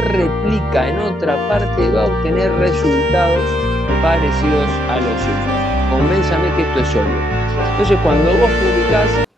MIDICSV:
0, 0, Header, 1, 7, 480
1, 0, Start_track
1, 0, Tempo, 526316
1, 1627, Time_signature, 4, 2, 24, 8
1, 8431, End_track
2, 0, Start_track
2, 0, Title_t, "Analog synth pad"
2, 0, Program_c, 0, 89
2, 0, Note_on_c, 0, 70, 71
2, 0, Note_on_c, 0, 74, 73
2, 0, Note_on_c, 0, 77, 69
2, 0, Note_on_c, 0, 86, 79
2, 1605, Note_off_c, 0, 70, 0
2, 1605, Note_off_c, 0, 77, 0
2, 1631, Note_on_c, 0, 79, 62
2, 1633, Note_on_c, 0, 70, 80
2, 3507, Note_off_c, 0, 74, 0
2, 3530, Note_off_c, 0, 70, 0
2, 3541, Note_on_c, 0, 72, 73
2, 3542, Note_on_c, 0, 74, 73
2, 5432, Note_off_c, 0, 79, 0
2, 5444, Note_off_c, 0, 72, 0
2, 5465, Note_on_c, 0, 69, 73
2, 5466, Note_on_c, 0, 78, 69
2, 7347, Note_off_c, 0, 74, 0
2, 7347, Note_off_c, 0, 86, 0
2, 7366, Note_off_c, 0, 69, 0
2, 7366, Note_off_c, 0, 78, 0
2, 7390, Note_on_c, 0, 81, 72
2, 7393, Note_on_c, 0, 58, 81
2, 7393, Note_on_c, 0, 86, 87
2, 7395, Note_on_c, 0, 77, 77
2, 8431, Note_off_c, 0, 58, 0
2, 8431, Note_off_c, 0, 77, 0
2, 8431, Note_off_c, 0, 81, 0
2, 8431, Note_off_c, 0, 86, 0
2, 8431, End_track
3, 0, Start_track
3, 0, Title_t, "Violin section"
3, 0, Program_c, 1, 48
3, 7384, Note_on_c, 1, 62, 80
3, 7387, Note_on_c, 1, 74, 85
3, 8431, Note_off_c, 1, 62, 0
3, 8431, Note_off_c, 1, 74, 0
3, 8431, End_track
4, 0, Start_track
4, 0, Title_t, "Trumpet"
4, 0, Program_c, 2, 56
4, 0, Note_on_c, 2, 70, 87
4, 194, Note_on_c, 2, 67, 76
4, 208, Note_off_c, 2, 70, 0
4, 672, Note_on_c, 2, 65, 82
4, 686, Note_off_c, 2, 67, 0
4, 1005, Note_off_c, 2, 65, 0
4, 1145, Note_on_c, 2, 65, 82
4, 1622, Note_on_c, 2, 67, 76
4, 1636, Note_off_c, 2, 65, 0
4, 2099, Note_off_c, 2, 67, 0
4, 2104, Note_on_c, 2, 67, 82
4, 2581, Note_on_c, 2, 70, 98
4, 2594, Note_off_c, 2, 67, 0
4, 3059, Note_on_c, 2, 72, 93
4, 3073, Note_off_c, 2, 70, 0
4, 3543, Note_off_c, 2, 72, 0
4, 3548, Note_on_c, 2, 70, 83
4, 3994, Note_off_c, 2, 70, 0
4, 4033, Note_on_c, 2, 67, 86
4, 4508, Note_on_c, 2, 65, 89
4, 4522, Note_off_c, 2, 67, 0
4, 4979, Note_off_c, 2, 65, 0
4, 4985, Note_on_c, 2, 67, 93
4, 5472, Note_on_c, 2, 69, 83
4, 5485, Note_off_c, 2, 67, 0
4, 5946, Note_off_c, 2, 69, 0
4, 5951, Note_on_c, 2, 69, 80
4, 6436, Note_on_c, 2, 66, 74
4, 6449, Note_off_c, 2, 69, 0
4, 6782, Note_off_c, 2, 66, 0
4, 6924, Note_on_c, 2, 67, 89
4, 7391, Note_on_c, 2, 69, 101
4, 7405, Note_off_c, 2, 67, 0
4, 8337, Note_on_c, 2, 70, 110
4, 8350, Note_off_c, 2, 69, 0
4, 8431, Note_off_c, 2, 70, 0
4, 8431, End_track
5, 0, Start_track
5, 0, Title_t, "Upright piano"
5, 0, Program_c, 3, 0
5, 0, Control_c, 3, 64, 127
5, 0, Note_on_c, 3, 46, 54
5, 0, Note_on_c, 3, 58, 85
5, 0, Note_on_c, 3, 62, 76
5, 0, Note_on_c, 3, 65, 73
5, 0, Note_on_c, 3, 70, 88
5, 145, Note_off_c, 3, 58, 0
5, 150, Note_off_c, 3, 62, 0
5, 151, Note_off_c, 3, 65, 0
5, 156, Note_off_c, 3, 70, 0
5, 179, Note_on_c, 3, 58, 67
5, 184, Note_on_c, 3, 62, 56
5, 189, Note_on_c, 3, 65, 57
5, 194, Note_on_c, 3, 70, 67
5, 390, Note_off_c, 3, 46, 0
5, 395, Note_off_c, 3, 58, 0
5, 404, Note_off_c, 3, 62, 0
5, 409, Note_off_c, 3, 65, 0
5, 409, Note_on_c, 3, 58, 62
5, 412, Note_off_c, 3, 70, 0
5, 418, Note_on_c, 3, 62, 56
5, 422, Note_on_c, 3, 65, 51
5, 429, Note_on_c, 3, 70, 62
5, 640, Note_off_c, 3, 58, 0
5, 644, Note_off_c, 3, 62, 0
5, 646, Note_off_c, 3, 65, 0
5, 649, Note_off_c, 3, 70, 0
5, 657, Note_on_c, 3, 58, 69
5, 661, Note_on_c, 3, 62, 59
5, 669, Note_on_c, 3, 65, 58
5, 677, Note_on_c, 3, 67, 65
5, 1105, Note_off_c, 3, 58, 0
5, 1107, Note_off_c, 3, 62, 0
5, 1111, Note_off_c, 3, 65, 0
5, 1115, Note_off_c, 3, 67, 0
5, 1133, Note_on_c, 3, 58, 65
5, 1140, Note_on_c, 3, 62, 66
5, 1146, Note_on_c, 3, 65, 59
5, 1151, Note_on_c, 3, 67, 73
5, 1583, Note_off_c, 3, 58, 0
5, 1586, Note_off_c, 3, 62, 0
5, 1589, Note_off_c, 3, 65, 0
5, 1592, Note_off_c, 3, 67, 0
5, 1618, Note_on_c, 3, 58, 85
5, 1625, Note_on_c, 3, 62, 78
5, 1626, Note_on_c, 3, 46, 57
5, 1629, Note_on_c, 3, 67, 75
5, 1637, Control_c, 3, 64, 0
5, 1637, Note_on_c, 3, 70, 89
5, 1821, Control_c, 3, 64, 127
5, 2065, Note_off_c, 3, 58, 0
5, 2069, Note_off_c, 3, 62, 0
5, 2071, Note_off_c, 3, 67, 0
5, 2075, Note_off_c, 3, 70, 0
5, 2095, Note_on_c, 3, 58, 64
5, 2103, Note_on_c, 3, 62, 65
5, 2106, Note_on_c, 3, 67, 57
5, 2115, Note_on_c, 3, 70, 73
5, 2310, Note_off_c, 3, 46, 0
5, 2323, Note_off_c, 3, 58, 0
5, 2327, Note_off_c, 3, 62, 0
5, 2328, Note_off_c, 3, 67, 0
5, 2332, Note_off_c, 3, 70, 0
5, 2338, Note_on_c, 3, 58, 64
5, 2341, Note_on_c, 3, 62, 58
5, 2348, Note_on_c, 3, 67, 56
5, 2354, Note_on_c, 3, 70, 70
5, 2560, Note_off_c, 3, 58, 0
5, 2564, Note_off_c, 3, 62, 0
5, 2569, Note_off_c, 3, 67, 0
5, 2572, Note_off_c, 3, 70, 0
5, 2573, Note_on_c, 3, 58, 67
5, 2577, Note_on_c, 3, 62, 65
5, 2583, Note_on_c, 3, 67, 63
5, 2587, Note_on_c, 3, 70, 73
5, 3023, Note_off_c, 3, 58, 0
5, 3025, Note_off_c, 3, 62, 0
5, 3028, Note_off_c, 3, 67, 0
5, 3030, Note_off_c, 3, 70, 0
5, 3052, Note_on_c, 3, 58, 72
5, 3057, Note_on_c, 3, 62, 64
5, 3064, Note_on_c, 3, 67, 58
5, 3070, Note_on_c, 3, 70, 79
5, 3502, Note_off_c, 3, 58, 0
5, 3505, Note_off_c, 3, 62, 0
5, 3508, Note_off_c, 3, 67, 0
5, 3511, Note_off_c, 3, 70, 0
5, 3536, Note_on_c, 3, 60, 84
5, 3540, Note_on_c, 3, 62, 77
5, 3545, Note_on_c, 3, 48, 65
5, 3548, Note_on_c, 3, 67, 73
5, 3552, Note_on_c, 3, 72, 95
5, 3559, Control_c, 3, 64, 0
5, 3696, Control_c, 3, 64, 127
5, 3984, Note_off_c, 3, 60, 0
5, 3987, Note_off_c, 3, 62, 0
5, 3991, Note_off_c, 3, 67, 0
5, 3993, Note_off_c, 3, 72, 0
5, 4014, Note_on_c, 3, 60, 61
5, 4018, Note_on_c, 3, 62, 62
5, 4026, Note_on_c, 3, 67, 60
5, 4033, Note_on_c, 3, 70, 74
5, 4229, Note_off_c, 3, 48, 0
5, 4242, Note_off_c, 3, 60, 0
5, 4244, Note_off_c, 3, 62, 0
5, 4248, Note_off_c, 3, 67, 0
5, 4251, Note_off_c, 3, 70, 0
5, 4258, Note_on_c, 3, 60, 66
5, 4264, Note_on_c, 3, 62, 60
5, 4270, Note_on_c, 3, 67, 64
5, 4272, Note_on_c, 3, 72, 72
5, 4484, Note_off_c, 3, 60, 0
5, 4487, Note_off_c, 3, 62, 0
5, 4490, Note_off_c, 3, 67, 0
5, 4491, Note_off_c, 3, 72, 0
5, 4498, Note_on_c, 3, 60, 68
5, 4507, Note_on_c, 3, 62, 66
5, 4511, Note_on_c, 3, 67, 64
5, 4517, Note_on_c, 3, 72, 79
5, 4946, Note_off_c, 3, 60, 0
5, 4950, Note_off_c, 3, 62, 0
5, 4952, Note_off_c, 3, 67, 0
5, 4955, Note_off_c, 3, 72, 0
5, 4980, Note_on_c, 3, 60, 77
5, 4985, Note_on_c, 3, 62, 65
5, 4992, Note_on_c, 3, 67, 64
5, 4996, Note_on_c, 3, 73, 58
5, 5049, Note_off_c, 3, 73, 0
5, 5053, Note_on_c, 3, 74, 78
5, 5427, Note_off_c, 3, 60, 0
5, 5429, Note_off_c, 3, 62, 0
5, 5432, Note_off_c, 3, 67, 0
5, 5457, Note_on_c, 3, 57, 95
5, 5462, Note_on_c, 3, 62, 83
5, 5463, Note_off_c, 3, 74, 0
5, 5467, Note_on_c, 3, 50, 66
5, 5467, Note_on_c, 3, 66, 89
5, 5475, Note_on_c, 3, 69, 103
5, 5477, Control_c, 3, 64, 0
5, 5629, Control_c, 3, 64, 127
5, 5905, Note_off_c, 3, 57, 0
5, 5908, Note_off_c, 3, 62, 0
5, 5910, Note_off_c, 3, 66, 0
5, 5914, Note_off_c, 3, 69, 0
5, 5944, Note_on_c, 3, 57, 71
5, 5950, Note_on_c, 3, 62, 61
5, 5955, Note_on_c, 3, 66, 63
5, 5963, Note_on_c, 3, 69, 76
5, 6150, Note_off_c, 3, 50, 0
5, 6167, Note_off_c, 3, 57, 0
5, 6170, Note_off_c, 3, 62, 0
5, 6173, Note_off_c, 3, 66, 0
5, 6176, Note_off_c, 3, 69, 0
5, 6187, Note_on_c, 3, 57, 62
5, 6191, Note_on_c, 3, 62, 61
5, 6199, Note_on_c, 3, 66, 63
5, 6203, Note_on_c, 3, 69, 73
5, 6405, Note_off_c, 3, 57, 0
5, 6410, Note_off_c, 3, 62, 0
5, 6414, Note_off_c, 3, 66, 0
5, 6416, Note_off_c, 3, 69, 0
5, 6419, Note_on_c, 3, 57, 72
5, 6427, Note_on_c, 3, 62, 63
5, 6432, Note_on_c, 3, 66, 67
5, 6437, Note_on_c, 3, 72, 79
5, 6866, Note_off_c, 3, 57, 0
5, 6870, Note_off_c, 3, 62, 0
5, 6872, Note_off_c, 3, 66, 0
5, 6875, Note_off_c, 3, 72, 0
5, 6902, Note_on_c, 3, 57, 75
5, 6907, Note_on_c, 3, 62, 63
5, 6915, Note_on_c, 3, 78, 68
5, 6922, Note_on_c, 3, 72, 76
5, 7347, Note_off_c, 3, 57, 0
5, 7350, Note_off_c, 3, 62, 0
5, 7354, Note_off_c, 3, 78, 0
5, 7357, Note_off_c, 3, 72, 0
5, 7383, Note_on_c, 3, 58, 93
5, 7386, Note_on_c, 3, 62, 87
5, 7390, Note_on_c, 3, 46, 69
5, 7391, Note_on_c, 3, 65, 86
5, 7396, Note_on_c, 3, 69, 89
5, 7397, Control_c, 3, 64, 0
5, 7399, Note_on_c, 3, 74, 103
5, 7584, Control_c, 3, 64, 127
5, 7827, Note_off_c, 3, 58, 0
5, 7829, Note_off_c, 3, 62, 0
5, 7831, Note_off_c, 3, 65, 0
5, 7834, Note_off_c, 3, 69, 0
5, 7836, Note_off_c, 3, 74, 0
5, 7865, Note_on_c, 3, 58, 77
5, 7868, Note_on_c, 3, 62, 65
5, 7873, Note_on_c, 3, 65, 70
5, 7876, Note_on_c, 3, 69, 71
5, 7881, Note_on_c, 3, 70, 83
5, 8071, Note_off_c, 3, 46, 0
5, 8087, Note_off_c, 3, 58, 0
5, 8088, Note_off_c, 3, 62, 0
5, 8091, Note_off_c, 3, 65, 0
5, 8092, Note_off_c, 3, 69, 0
5, 8095, Note_off_c, 3, 70, 0
5, 8101, Note_on_c, 3, 58, 85
5, 8107, Note_on_c, 3, 62, 82
5, 8110, Note_on_c, 3, 65, 74
5, 8117, Note_on_c, 3, 69, 79
5, 8121, Note_on_c, 3, 70, 89
5, 8324, Note_off_c, 3, 58, 0
5, 8328, Note_off_c, 3, 62, 0
5, 8329, Note_off_c, 3, 65, 0
5, 8333, Note_off_c, 3, 69, 0
5, 8335, Note_off_c, 3, 70, 0
5, 8342, Note_on_c, 3, 58, 72
5, 8345, Note_on_c, 3, 62, 75
5, 8350, Note_on_c, 3, 65, 64
5, 8354, Note_on_c, 3, 81, 67
5, 8358, Note_on_c, 3, 74, 80
5, 8431, Note_off_c, 3, 58, 0
5, 8431, Note_off_c, 3, 62, 0
5, 8431, Note_off_c, 3, 65, 0
5, 8431, Note_off_c, 3, 74, 0
5, 8431, Note_off_c, 3, 81, 0
5, 8431, End_track
6, 0, Start_track
6, 0, Title_t, "Overdriven electric guitar"
6, 0, Program_c, 4, 29
6, 3538, Note_on_c, 4, 48, 81
6, 3542, Note_on_c, 4, 55, 92
6, 3548, Note_on_c, 4, 60, 80
6, 3550, Note_on_c, 4, 62, 81
6, 3556, Note_on_c, 4, 67, 85
6, 4006, Note_off_c, 4, 55, 0
6, 4017, Note_on_c, 4, 55, 65
6, 4018, Note_off_c, 4, 60, 0
6, 4022, Note_off_c, 4, 48, 0
6, 4028, Note_off_c, 4, 67, 0
6, 4029, Note_on_c, 4, 60, 61
6, 4032, Note_off_c, 4, 62, 0
6, 4036, Note_on_c, 4, 62, 67
6, 4039, Note_on_c, 4, 67, 67
6, 4250, Note_off_c, 4, 67, 0
6, 4261, Note_on_c, 4, 67, 57
6, 4262, Note_off_c, 4, 55, 0
6, 4264, Note_off_c, 4, 62, 0
6, 4268, Note_off_c, 4, 60, 0
6, 4275, Note_on_c, 4, 62, 51
6, 4283, Note_on_c, 4, 60, 41
6, 4732, Note_off_c, 4, 67, 0
6, 4742, Note_on_c, 4, 67, 55
6, 4750, Note_off_c, 4, 62, 0
6, 4752, Note_off_c, 4, 60, 0
6, 4754, Note_on_c, 4, 62, 52
6, 4763, Note_on_c, 4, 60, 46
6, 4976, Note_off_c, 4, 60, 0
6, 4979, Note_on_c, 4, 55, 64
6, 4985, Note_off_c, 4, 62, 0
6, 4985, Note_off_c, 4, 67, 0
6, 4987, Note_on_c, 4, 60, 66
6, 4996, Note_on_c, 4, 62, 75
6, 5000, Note_on_c, 4, 67, 79
6, 5463, Note_off_c, 4, 55, 0
6, 5463, Note_on_c, 4, 50, 78
6, 5467, Note_off_c, 4, 60, 0
6, 5470, Note_on_c, 4, 57, 83
6, 5473, Note_off_c, 4, 62, 0
6, 5473, Note_off_c, 4, 67, 0
6, 5473, Note_on_c, 4, 62, 85
6, 5479, Note_on_c, 4, 66, 88
6, 5481, Note_on_c, 4, 69, 89
6, 5937, Note_off_c, 4, 57, 0
6, 5941, Note_on_c, 4, 57, 68
6, 5948, Note_off_c, 4, 62, 0
6, 5948, Note_off_c, 4, 66, 0
6, 5951, Note_on_c, 4, 62, 61
6, 5959, Note_on_c, 4, 66, 62
6, 5960, Note_off_c, 4, 69, 0
6, 5964, Note_on_c, 4, 69, 69
6, 6170, Note_off_c, 4, 69, 0
6, 6181, Note_on_c, 4, 69, 58
6, 6184, Note_off_c, 4, 57, 0
6, 6184, Note_off_c, 4, 66, 0
6, 6189, Note_off_c, 4, 62, 0
6, 6195, Note_on_c, 4, 66, 50
6, 6205, Note_on_c, 4, 62, 45
6, 6658, Note_off_c, 4, 69, 0
6, 6661, Note_on_c, 4, 69, 56
6, 6664, Note_off_c, 4, 66, 0
6, 6675, Note_on_c, 4, 66, 54
6, 6682, Note_off_c, 4, 62, 0
6, 6686, Note_on_c, 4, 62, 50
6, 6904, Note_off_c, 4, 62, 0
6, 6904, Note_off_c, 4, 69, 0
6, 6905, Note_on_c, 4, 57, 69
6, 6908, Note_off_c, 4, 66, 0
6, 6915, Note_on_c, 4, 62, 75
6, 6919, Note_on_c, 4, 66, 78
6, 6927, Note_on_c, 4, 69, 71
6, 7383, Note_on_c, 4, 46, 94
6, 7386, Note_off_c, 4, 50, 0
6, 7386, Note_off_c, 4, 57, 0
6, 7389, Note_off_c, 4, 62, 0
6, 7389, Note_on_c, 4, 50, 83
6, 7390, Note_on_c, 4, 53, 100
6, 7392, Note_off_c, 4, 66, 0
6, 7392, Note_on_c, 4, 58, 96
6, 7396, Note_off_c, 4, 69, 0
6, 7397, Note_on_c, 4, 62, 105
6, 7399, Note_on_c, 4, 69, 100
6, 7617, Note_off_c, 4, 69, 0
6, 7624, Note_off_c, 4, 46, 0
6, 7626, Note_off_c, 4, 62, 0
6, 7627, Note_off_c, 4, 50, 0
6, 7628, Note_off_c, 4, 53, 0
6, 7628, Note_on_c, 4, 69, 62
6, 7629, Note_off_c, 4, 58, 0
6, 7637, Note_on_c, 4, 62, 60
6, 7644, Note_on_c, 4, 58, 54
6, 7650, Note_on_c, 4, 53, 47
6, 7853, Note_off_c, 4, 53, 0
6, 7863, Note_off_c, 4, 58, 0
6, 7864, Note_on_c, 4, 53, 72
6, 7867, Note_off_c, 4, 69, 0
6, 7869, Note_off_c, 4, 62, 0
6, 7874, Note_on_c, 4, 58, 66
6, 7880, Note_on_c, 4, 62, 81
6, 7886, Note_on_c, 4, 69, 71
6, 8098, Note_off_c, 4, 69, 0
6, 8105, Note_off_c, 4, 53, 0
6, 8107, Note_off_c, 4, 62, 0
6, 8108, Note_on_c, 4, 69, 57
6, 8110, Note_off_c, 4, 58, 0
6, 8118, Note_on_c, 4, 62, 62
6, 8124, Note_on_c, 4, 58, 59
6, 8129, Note_on_c, 4, 53, 55
6, 8431, Note_off_c, 4, 53, 0
6, 8431, Note_off_c, 4, 58, 0
6, 8431, Note_off_c, 4, 62, 0
6, 8431, Note_off_c, 4, 69, 0
6, 8431, End_track
7, 0, Start_track
7, 0, Title_t, "Fingered electric bass"
7, 0, Program_c, 5, 33
7, 0, Note_on_c, 5, 34, 97
7, 392, Note_off_c, 5, 34, 0
7, 431, Note_on_c, 5, 38, 75
7, 905, Note_off_c, 5, 38, 0
7, 905, Note_on_c, 5, 41, 84
7, 1352, Note_off_c, 5, 41, 0
7, 1385, Note_on_c, 5, 33, 81
7, 1609, Note_off_c, 5, 33, 0
7, 1625, Note_on_c, 5, 34, 97
7, 2310, Note_off_c, 5, 34, 0
7, 2344, Note_on_c, 5, 38, 69
7, 2791, Note_off_c, 5, 38, 0
7, 2821, Note_on_c, 5, 38, 81
7, 3270, Note_off_c, 5, 38, 0
7, 3307, Note_on_c, 5, 34, 79
7, 3530, Note_off_c, 5, 34, 0
7, 3542, Note_on_c, 5, 36, 102
7, 4268, Note_off_c, 5, 36, 0
7, 4268, Note_on_c, 5, 38, 80
7, 4714, Note_off_c, 5, 38, 0
7, 4748, Note_on_c, 5, 31, 83
7, 5229, Note_off_c, 5, 31, 0
7, 5229, Note_on_c, 5, 36, 85
7, 5451, Note_off_c, 5, 36, 0
7, 5467, Note_on_c, 5, 38, 102
7, 6151, Note_off_c, 5, 38, 0
7, 6190, Note_on_c, 5, 38, 81
7, 6635, Note_off_c, 5, 38, 0
7, 6668, Note_on_c, 5, 33, 76
7, 7113, Note_off_c, 5, 33, 0
7, 7153, Note_on_c, 5, 33, 88
7, 7373, Note_off_c, 5, 33, 0
7, 7391, Note_on_c, 5, 34, 101
7, 8072, Note_off_c, 5, 34, 0
7, 8113, Note_on_c, 5, 33, 96
7, 8431, Note_off_c, 5, 33, 0
7, 8431, End_track
0, 0, End_of_file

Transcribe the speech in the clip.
replica en otra parte va a obtener resultados parecidos a los suyos. Convénzame que esto es sólido. Entonces, cuando vos publicás,